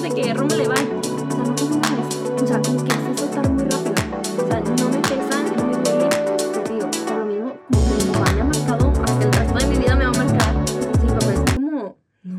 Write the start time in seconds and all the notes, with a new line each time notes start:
Already playing: D3 A3 B3 C#4 F#4 B4
0.10 A4 B4, cabasa
0.23 B1 A3, cabasa
0.37 D2 C#4, cabasa
0.49 B2 A3 A4, open hi-hat, cabasa
0.64 D4, cabasa
0.76 A3, clap, cabasa
0.91 F#2 F#4
1.03 B1 D3 A3 B3 C#4 F#4, open hi-hat, cabasa
1.18 A4, cabasa
1.29 B1 D3 A3 B3 C#4 F#4, cabasa
1.45 C#4, cabasa
1.57 A3, open hi-hat, cabasa
1.71 A2 D4, cabasa
1.84 A3, clap, cabasa
1.98 D2 F#4
2.11 A3, open hi-hat, cabasa
2.25 A4 B4, cabasa
2.37 A3, cabasa
2.51 A2 C#4, cabasa
2.64 A3, open hi-hat, cabasa
2.78 A1 D4, cabasa
2.90 A1 A3, clap, cabasa
3.05 F#4
3.17 B1 D3 A3 B3 C#4 F#4, open hi-hat, cabasa
3.32 A4, cabasa
3.43 E2 E3 G3 A3 D4 F#4 A4, kick, cabasa
3.58 D4, cabasa
3.71 A3, open hi-hat, cabasa
3.85 D2 E4, cabasa
3.98 A3, kick, clap, cabasa
4.12 G2 F#4
4.24 A3, open hi-hat, cabasa
4.38 G4 B4, cabasa
4.51 E2 A3, kick, cabasa
4.66 G2 D4, cabasa
4.78 E1 A3, open hi-hat, cabasa
4.92 E4, cabasa
5.05 A3, kick, clap, cabasa
5.20 C#3 F#4
5.31 E2 E3 G3 A3 D4 F#4, open hi-hat, cabasa
5.46 G4, cabasa
5.57 E2 E3 G3 A3 D4 F#4 D5, kick, cabasa
5.73 D4, cabasa
5.85 A3 D5, open hi-hat, cabasa
6.00 D2 E4, cabasa
6.12 A3, kick, clap, cabasa
6.26 G2 F#4, cabasa
6.39 A3, open hi-hat, cabasa
6.54 G4, cabasa
6.66 A3, kick, cabasa
6.80 D2 D4, cabasa
6.93 E1 E4, open hi-hat, cabasa
7.07 G2 F#4, cabasa
7.72 B1 D3 A3 B3 C#4 F#4 A4 C#5, kick, crash, cabasa
7.87 C#4, muted conga, high conga
8.00 A3, open hi-hat, low conga, cabasa
8.14 A2 D4, clap, cabasa
8.27 A3, kick, clap, cabasa
8.41 D2 F#4
8.53 A3, open hi-hat, cabasa
8.68 A4, high conga, cabasa
8.80 B1 A3, kick, cabasa
8.95 D2 C#4, cabasa
9.07 B2 A3, open hi-hat, cabasa
9.21 D4, muted conga, cabasa
9.33 A3, kick, clap, high conga, cabasa
9.48 F#2 F#4, cabasa
9.60 B1 D3 A3 B3 C#4 F#4, open hi-hat, cabasa
9.74 A4, cabasa
9.87 B1 D3 A3 B3 C#4 F#4, kick, cabasa
10.02 C#4, high conga
10.14 A3, open hi-hat, low conga, cabasa
10.28 A2 D4, cabasa
10.41 A3, kick, clap, cabasa
10.56 D2 F#4
10.67 A3, open hi-hat, cabasa
10.81 A4, high conga, cabasa
10.94 A3, kick, cabasa
11.08 A2 C#4, muted conga, cabasa
11.21 B2 A3, open hi-hat, cabasa
11.35 D2 D4, cabasa
11.47 A3, kick, clap, high conga, cabasa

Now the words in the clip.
de que rómbele, bye. O sea, no pasa nada. Es, o sea, como que sé soltar muy rápido. O sea, no me pesa, no me duele. Porque te digo, por lo mismo, como que mi papá me ha marcado, hasta el resto de mi vida me va a marcar. Si mi papá es como, no.